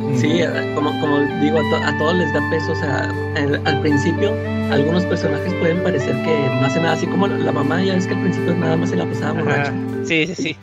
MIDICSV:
0, 0, Header, 1, 6, 480
1, 0, Start_track
1, 0, Key_signature, 0, "minor"
1, 0, Tempo, 522193
1, 1207, Time_signature, 9, 3, 24, 8
1, 9287, End_track
2, 0, Start_track
2, 0, Title_t, "Celesta"
2, 0, Program_c, 0, 8
2, 0, Note_on_c, 0, 81, 57
2, 1381, Note_off_c, 0, 81, 0
2, 2146, Note_on_c, 0, 84, 61
2, 3774, Note_off_c, 0, 84, 0
2, 5750, Note_on_c, 0, 83, 64
2, 7376, Note_off_c, 0, 83, 0
2, 9287, End_track
3, 0, Start_track
3, 0, Title_t, "Soprano saxophone"
3, 0, Program_c, 1, 64
3, 264, Note_on_c, 1, 74, 63
3, 480, Note_off_c, 1, 74, 0
3, 495, Note_on_c, 1, 76, 76
3, 740, Note_on_c, 1, 79, 71
3, 754, Note_off_c, 1, 76, 0
3, 965, Note_on_c, 1, 81, 77
3, 979, Note_off_c, 1, 79, 0
3, 1193, Note_on_c, 1, 79, 78
3, 1206, Note_off_c, 1, 81, 0
3, 1441, Note_on_c, 1, 83, 83
3, 1455, Note_off_c, 1, 79, 0
3, 1674, Note_on_c, 1, 81, 81
3, 1688, Note_off_c, 1, 83, 0
3, 2634, Note_off_c, 1, 81, 0
3, 2639, Note_on_c, 1, 81, 76
3, 3090, Note_off_c, 1, 81, 0
3, 3360, Note_on_c, 1, 79, 84
3, 3470, Note_off_c, 1, 79, 0
3, 3594, Note_on_c, 1, 81, 85
3, 3824, Note_off_c, 1, 81, 0
3, 3838, Note_on_c, 1, 74, 77
3, 4086, Note_on_c, 1, 76, 80
3, 4100, Note_off_c, 1, 74, 0
3, 4329, Note_on_c, 1, 74, 94
3, 4342, Note_off_c, 1, 76, 0
3, 4802, Note_off_c, 1, 74, 0
3, 4807, Note_on_c, 1, 74, 77
3, 5049, Note_on_c, 1, 72, 79
3, 5063, Note_off_c, 1, 74, 0
3, 5289, Note_on_c, 1, 74, 86
3, 5303, Note_off_c, 1, 72, 0
3, 5520, Note_on_c, 1, 76, 90
3, 5534, Note_off_c, 1, 74, 0
3, 6484, Note_off_c, 1, 76, 0
3, 6490, Note_on_c, 1, 69, 81
3, 9287, Note_off_c, 1, 69, 0
3, 9287, End_track
4, 0, Start_track
4, 0, Title_t, "Marimba"
4, 0, Program_c, 2, 12
4, 9, Note_on_c, 2, 69, 74
4, 147, Note_off_c, 2, 69, 0
4, 240, Note_on_c, 2, 60, 69
4, 381, Note_off_c, 2, 60, 0
4, 484, Note_on_c, 2, 67, 65
4, 623, Note_off_c, 2, 67, 0
4, 729, Note_on_c, 2, 60, 64
4, 867, Note_off_c, 2, 60, 0
4, 961, Note_on_c, 2, 67, 66
4, 1101, Note_off_c, 2, 67, 0
4, 1203, Note_on_c, 2, 57, 75
4, 1342, Note_off_c, 2, 57, 0
4, 1441, Note_on_c, 2, 69, 66
4, 1582, Note_off_c, 2, 69, 0
4, 1675, Note_on_c, 2, 62, 69
4, 1817, Note_off_c, 2, 62, 0
4, 1919, Note_on_c, 2, 69, 64
4, 2059, Note_off_c, 2, 69, 0
4, 2154, Note_on_c, 2, 62, 77
4, 2296, Note_off_c, 2, 62, 0
4, 2403, Note_on_c, 2, 67, 68
4, 2543, Note_off_c, 2, 67, 0
4, 2646, Note_on_c, 2, 62, 74
4, 2785, Note_off_c, 2, 62, 0
4, 2887, Note_on_c, 2, 69, 71
4, 3026, Note_off_c, 2, 69, 0
4, 3124, Note_on_c, 2, 62, 61
4, 3263, Note_off_c, 2, 62, 0
4, 3363, Note_on_c, 2, 67, 74
4, 3503, Note_off_c, 2, 67, 0
4, 3595, Note_on_c, 2, 62, 71
4, 3737, Note_off_c, 2, 62, 0
4, 3846, Note_on_c, 2, 69, 72
4, 3985, Note_off_c, 2, 69, 0
4, 4080, Note_on_c, 2, 57, 68
4, 4221, Note_off_c, 2, 57, 0
4, 4315, Note_on_c, 2, 69, 84
4, 4457, Note_off_c, 2, 69, 0
4, 4557, Note_on_c, 2, 62, 71
4, 4698, Note_off_c, 2, 62, 0
4, 4796, Note_on_c, 2, 67, 77
4, 4937, Note_off_c, 2, 67, 0
4, 5044, Note_on_c, 2, 62, 69
4, 5183, Note_off_c, 2, 62, 0
4, 5292, Note_on_c, 2, 66, 67
4, 5429, Note_off_c, 2, 66, 0
4, 5522, Note_on_c, 2, 57, 81
4, 5662, Note_off_c, 2, 57, 0
4, 5765, Note_on_c, 2, 69, 71
4, 5904, Note_off_c, 2, 69, 0
4, 5998, Note_on_c, 2, 60, 77
4, 6139, Note_off_c, 2, 60, 0
4, 6249, Note_on_c, 2, 67, 66
4, 6387, Note_off_c, 2, 67, 0
4, 6477, Note_on_c, 2, 60, 79
4, 6619, Note_off_c, 2, 60, 0
4, 6720, Note_on_c, 2, 67, 74
4, 6860, Note_off_c, 2, 67, 0
4, 6967, Note_on_c, 2, 60, 70
4, 7106, Note_off_c, 2, 60, 0
4, 7208, Note_on_c, 2, 67, 62
4, 7347, Note_off_c, 2, 67, 0
4, 7440, Note_on_c, 2, 60, 72
4, 7580, Note_off_c, 2, 60, 0
4, 7686, Note_on_c, 2, 67, 71
4, 7825, Note_off_c, 2, 67, 0
4, 7928, Note_on_c, 2, 60, 79
4, 8067, Note_off_c, 2, 60, 0
4, 8174, Note_on_c, 2, 69, 71
4, 8311, Note_off_c, 2, 69, 0
4, 8412, Note_on_c, 2, 57, 74
4, 8550, Note_off_c, 2, 57, 0
4, 8648, Note_on_c, 2, 69, 85
4, 8787, Note_off_c, 2, 69, 0
4, 8886, Note_on_c, 2, 60, 74
4, 9026, Note_off_c, 2, 60, 0
4, 9129, Note_on_c, 2, 67, 76
4, 9268, Note_off_c, 2, 67, 0
4, 9287, End_track
5, 0, Start_track
5, 0, Title_t, "String section"
5, 0, Program_c, 3, 48
5, 0, Note_on_c, 3, 48, 71
5, 0, Note_on_c, 3, 55, 59
5, 0, Note_on_c, 3, 67, 69
5, 1167, Note_off_c, 3, 48, 0
5, 1188, Note_off_c, 3, 55, 0
5, 1200, Note_on_c, 3, 57, 69
5, 1210, Note_on_c, 3, 50, 67
5, 3333, Note_off_c, 3, 67, 0
5, 3378, Note_on_c, 3, 69, 77
5, 5492, Note_off_c, 3, 50, 0
5, 5512, Note_off_c, 3, 69, 0
5, 5549, Note_on_c, 3, 48, 68
5, 5549, Note_on_c, 3, 67, 82
5, 7648, Note_off_c, 3, 57, 0
5, 7705, Note_on_c, 3, 55, 68
5, 9287, Note_off_c, 3, 48, 0
5, 9287, Note_off_c, 3, 55, 0
5, 9287, Note_off_c, 3, 67, 0
5, 9287, End_track
6, 0, Start_track
6, 0, Title_t, "Double bass"
6, 0, Program_c, 4, 43
6, 0, Note_on_c, 4, 45, 79
6, 1201, Note_on_c, 4, 43, 74
6, 1215, Note_off_c, 4, 45, 0
6, 5537, Note_on_c, 4, 45, 84
6, 5551, Note_off_c, 4, 43, 0
6, 9287, Note_off_c, 4, 45, 0
6, 9287, End_track
0, 0, End_of_file